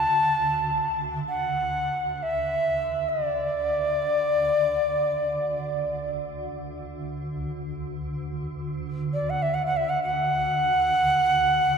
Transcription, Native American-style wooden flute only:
Already playing: A5
1.29 F#5
2.23 E5
3.09 D5
9.14 D5
9.30 F#5
9.42 E5
9.54 F#5
9.67 F#5
9.77 E5
9.89 F#5
10.03 F#5

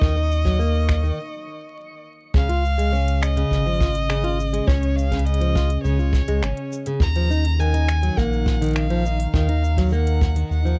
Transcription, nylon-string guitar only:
0.01 D#3
0.16 D#4
0.45 F#3
0.59 A#3
1.03 D#3
2.34 C#3
2.49 F4
2.78 G#3
2.93 C#4
3.37 C#3
3.66 F3
3.80 F4
4.09 C#3
4.24 F4
4.53 G#3
4.67 C#4
5.12 C#3
5.41 F3
5.55 F4
5.84 C#3
5.99 F4
6.28 G#3
6.43 C#4
6.87 C#3
7.16 F3
7.30 D#4
7.59 D#3
7.74 D#4
8.03 F#3
8.17 A#3
8.61 D#3
8.90 F3
9.05 D#4
9.34 D#3
9.49 D#4
9.78 F#3
9.92 A#3
10.36 D#3
10.65 F3

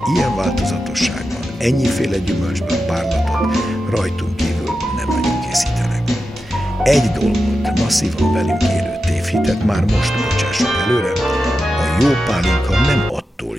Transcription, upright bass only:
Already playing: G#1
0.15 G1
0.58 G2
1.00 D#2
1.14 C2
1.28 G#1
1.42 E2
1.84 F#2
1.97 E2
2.11 C#2
2.26 F2
2.69 E2
3.11 D2
3.54 G2
3.96 F2
4.39 D#2
4.81 C#2
5.23 B1
5.66 A#1
6.08 G#1
6.50 F#1
6.93 A#1
7.07 F#1
7.20 F1
7.34 C#2
7.76 D#2
8.19 F2
8.61 F#2
8.89 muted upright bass stroke
9.03 F2
9.46 A2
9.88 A#2
10.31 G2
10.74 F2
11.15 C2
11.58 D#2
12.01 A#1
12.43 C2
12.85 G#1

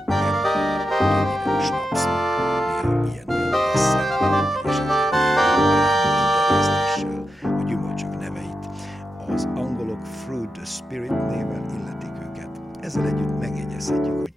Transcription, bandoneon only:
0.10 A#4 D5 G5
0.33 F5
0.44 G4 A#4 D#5
0.79 D5
0.90 G4 C5 D#5
1.25 C5
1.47 A#4
1.72 C5
1.94 F4 A4 D5
3.30 F5
3.52 G4 C5 D#5
3.98 G5
4.10 F5
4.22 D#5
4.32 D5
4.55 C5
4.67 G4 A4 D5
4.89 D5
5.12 C5 F#5 A5
5.36 A#4 D5 G5

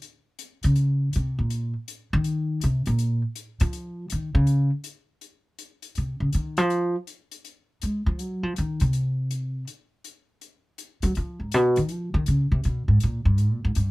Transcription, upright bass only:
0.64 C#3
1.16 C3
1.39 A#2
2.13 D#3
2.64 C3
2.87 A#2
3.61 F3
4.12 D#3
4.35 C#3
5.98 C3
6.20 C#3
6.34 D#3
6.58 F3
7.83 G#3
8.06 F3
8.20 F#3
8.43 F3
8.58 D#3
8.81 C3
11.03 F#3
11.17 F3
11.40 G#2
11.54 B2
11.77 D#3
11.91 F3
12.14 D#3
12.28 C#3
12.52 C3
12.65 B2
12.88 G#2
13.03 A#2
13.25 G2
13.40 G#2
13.52 A#2
13.65 G#2
13.76 G2

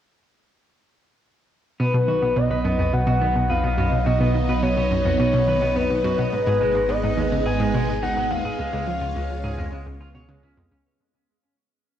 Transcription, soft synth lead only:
1.80 B4
2.37 D#5
2.93 F#5
3.50 F5
4.06 D#5
4.63 C#5
5.20 C#5
5.76 B4
6.33 B4
6.89 D#5
7.46 G#5
8.03 F#5
8.31 F5

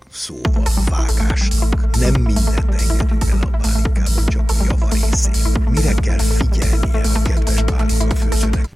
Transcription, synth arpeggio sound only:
0.45 A3
0.56 A3
0.66 A4
0.77 G3
0.98 E4
1.09 A3
1.20 A3
1.30 A4
1.41 G3
1.62 E4
1.73 A3
1.83 A3
1.94 A4
2.05 G3
2.26 E4
2.36 A3
2.47 A3
2.58 A4
2.69 G3
2.90 E4
3.00 A3
3.11 A3
3.22 A4
3.33 G3
3.54 E4
3.64 A3
3.75 A3
3.85 A4
3.96 G3
4.18 E4
4.28 A3
4.39 A3
4.49 A4
4.60 G3
4.82 E4
4.92 A3
5.03 A3
5.13 A4
5.24 G3
5.45 E4
5.56 A3
5.67 A3
5.77 A4
5.88 G3
6.09 E4
6.19 A3
6.30 A3
6.41 A4
6.52 G3
6.73 E4
6.83 E4
6.94 A3
7.05 A3
7.15 A3
7.37 E4
7.47 A3
7.58 A3
7.68 A4
7.79 A3
8.00 E4
8.11 A3
8.22 A3
8.32 A4
8.43 A3
8.64 E4

